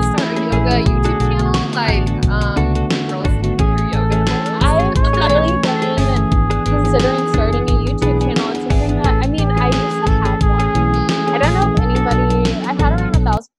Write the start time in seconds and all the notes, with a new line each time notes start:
Already playing: E3 A3 C#4 G#4 G#5
0.03 muted clean electric guitar stroke, closed hi-hat
0.18 E4, muted clean electric guitar stroke, snare, closed hi-hat
0.36 A3 C#4 G#4, closed hi-hat
0.52 A#1 A3 C#4 G#4, closed hi-hat
0.70 E3 A3 C#4 G#4, muted clean electric guitar stroke, closed hi-hat
0.86 B1 D3 A3 B3 F#4 G#4, muted clean electric guitar stroke, kick, closed hi-hat
1.05 D4 F#4 A4, closed hi-hat
1.20 B1 D4 F#4 A4, closed hi-hat
1.39 D3 A3 B3 F#4, muted clean electric guitar stroke, closed hi-hat
1.54 muted clean electric guitar stroke, snare, closed hi-hat
1.73 muted clean electric guitar stroke, closed hi-hat
1.88 A1 D3 A3 B3 D4 F#4 A4, kick, closed hi-hat
2.07 D4 F#4 A4, closed hi-hat
2.22 B1, muted clean electric guitar stroke, kick, closed hi-hat
2.41 muted clean electric guitar stroke, closed hi-hat
2.56 C#2 A3 B3 D4 F#4 A4, closed hi-hat
2.75 D4 F#4 A4, closed hi-hat
2.90 muted clean electric guitar stroke, snare, closed hi-hat
3.09 muted clean electric guitar stroke, closed hi-hat
3.24 G#1 D4 F#4 A4, kick, closed hi-hat
3.43 D3 A3 B3 D4 F#4 A4, closed hi-hat
3.58 A1 E3 A3 C#4 G#4, kick, closed hi-hat
3.77 muted clean electric guitar stroke, closed hi-hat
3.92 A1 A4, muted clean electric guitar stroke, closed hi-hat
4.11 E3 A3 C#4 G#4 G#5, closed hi-hat
4.26 A3 C#4 G#4, snare, closed hi-hat
4.45 muted clean electric guitar stroke, closed hi-hat
4.61 G#1 E3 A3 C#4 G#4 C#5, muted clean electric guitar stroke, kick, closed hi-hat
4.79 A3 C#4 G#4, closed hi-hat
4.95 A1 C#5, muted clean electric guitar stroke, kick, closed hi-hat
5.13 A3 C#4 G#4, closed hi-hat
5.29 B1 E3 A3 C#4 G#4 G#5, closed hi-hat
5.48 muted clean electric guitar stroke, closed hi-hat
5.63 A4, muted clean electric guitar stroke, snare, closed hi-hat
5.82 A3 C#4 G#4, closed hi-hat
5.97 G1 A3 C#4 G#4, open hi-hat
6.16 E3 A3 C#4 G#4, muted clean electric guitar stroke, closed hi-hat
6.31 G#1 E3 B3 D4 G#4, muted clean electric guitar stroke, kick, closed hi-hat
6.50 B3 D4 G#4, closed hi-hat
6.65 G#1 B3 D4 G#4, closed hi-hat
6.84 E3 B3 D4 G#4, muted clean electric guitar stroke, closed hi-hat
7.00 muted clean electric guitar stroke, snare, closed hi-hat
7.18 muted clean electric guitar stroke, closed hi-hat
7.33 F#1 E3 B3 D4 G#4, kick, closed hi-hat
7.52 B3 D4 G#4, closed hi-hat
7.68 G#1, muted clean electric guitar stroke, kick, closed hi-hat
7.87 muted clean electric guitar stroke, closed hi-hat
8.02 B1 E3 B3 D4 G#4 B5, closed hi-hat
8.21 B3 D4 G#4 G#5, closed hi-hat
8.36 F#5, muted clean electric guitar stroke, snare, closed hi-hat
8.55 muted clean electric guitar stroke, closed hi-hat
8.70 G#1 B3 D4 G#4 E5, kick, open hi-hat
8.88 E3 B3 D4 G#4, closed hi-hat
9.04 A1 E3 A3 C#4 G#4 A4 G#5, kick, closed hi-hat
9.23 closed hi-hat
9.38 A1 G#4, muted clean electric guitar stroke, closed hi-hat
9.56 E3 A3 C#4 G#4, closed hi-hat
9.72 A3 C#4 G#4, snare, closed hi-hat
9.91 muted clean electric guitar stroke, closed hi-hat
10.06 G#1 E3 A3 C#4 A4 G#5, muted clean electric guitar stroke, kick, closed hi-hat
10.25 A3 C#4 G#4, closed hi-hat
10.41 A1 G#4, muted clean electric guitar stroke, kick, closed hi-hat
10.59 A3 C#4 G#4, closed hi-hat
10.74 B1 E3 A3 C#4 E4 G#4, closed hi-hat
10.93 muted clean electric guitar stroke, closed hi-hat
11.09 G#4, muted clean electric guitar stroke, snare, closed hi-hat
11.27 A3 C#4 G#4, closed hi-hat
11.43 A#1 A3 C#4 G#4, open hi-hat
11.61 E3 A3 C#4 G#4, closed hi-hat
11.76 B1 F#3 B3 D4 A4, muted clean electric guitar stroke, kick, closed hi-hat
11.95 D4 F#4 A4, closed hi-hat
12.11 B1 D4 F#4 A4, closed hi-hat
12.29 F#3 B3 D4 A4, muted clean electric guitar stroke, closed hi-hat
12.45 muted clean electric guitar stroke, snare, closed hi-hat
12.64 muted clean electric guitar stroke, closed hi-hat
12.79 A1 F#3 B3 D4 F#4 A4, kick, closed hi-hat
12.98 D4 F#4 A4, closed hi-hat
13.13 B1, muted clean electric guitar stroke, kick, closed hi-hat
13.32 muted clean electric guitar stroke, closed hi-hat